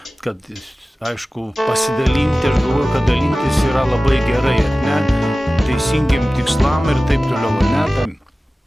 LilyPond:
<<
  \new Staff \with { instrumentName = "Clean electric guitar" } { \time 4/4 \key e \minor \tempo 4 = 119 r1 | <g d' fis' a'>8 r16 <g d' fis' a'>16 r16 <g d' fis' a'>16 <g d' fis' b'>8 r8 <g d' fis' a'>8 <g d' fis' a'>8 r16 <g cis' e' b'>16 | <g cis' e' a'>8 r16 <g cis' e' a'>16 r8 <g cis' e' a'>8 r16 <g cis' e' a'>8 r8 <g cis' e' a'>16 <g cis' e' a'>16 r16 | <b e' g' b'>8 r16 <b e' g' b'>16 r16 <b e' g' b'>16 <b e' g' d''>8 r8 <b e' g' b'>8 <b e' g' b'>8 r16 <g d' fis' d''>16 | }
  \new Staff \with { instrumentName = "French horn section" } { \time 4/4 \key e \minor << { r1 | <e b fis' g' a'>2.~ <e b fis' g' a'>8 <a cis'>8~ | <a cis'>1 | <c b d' e'>2.~ <c b d' e'>8 <a' b'>8 | } \\ { r1 | d'2.~ d'8 r8 | r1 | g1 | } >> }
  \new Staff \with { instrumentName = "Tenor saxophone" } { \time 4/4 \key e \minor r2. a4 | b4. d'8 e'8 d'4 cis'8 | cis'8 e'8 cis'2 a4 | b4 r8 d'8 e'8 d'8 e'8 g'8 | }
  \new Staff \with { instrumentName = "Fingered electric bass" } { \clef bass \time 4/4 \key e \minor r1 | e,,8. g,,16 b,,8 a,,8 e,8 r16 d,16 b,,8 a,,8~ | a,,8. b,,16 cis,8 g,8 a,8 r16 e,16 cis,8 b,,8 | c,8. d,16 e,8 c,8 c8 r16 a,16 g,8 g,,8 | }
  \new DrumStaff \with { instrumentName = "Drums" } \drummode { \time 4/4 hh4 hh4 hh4 hh4 | <hh bd>16 hh16 hho16 hh16 <bd sn>16 hh16 hho16 hh16 <hh bd>16 hh16 hho16 hh16 <bd sn>16 hh16 hho16 hh16 | <hh bd>16 hh16 hho16 hh16 <bd sn>16 hh16 hho16 hh16 <hh bd>16 hh16 hho16 hh16 <bd sn>16 hh16 hho16 hh16 | <hh bd>16 hh16 hho16 hh16 <bd sn>16 hh16 hho16 hh16 <hh bd>16 hh16 hho16 hh16 <bd sn>16 hh16 hho16 hh16 | }
>>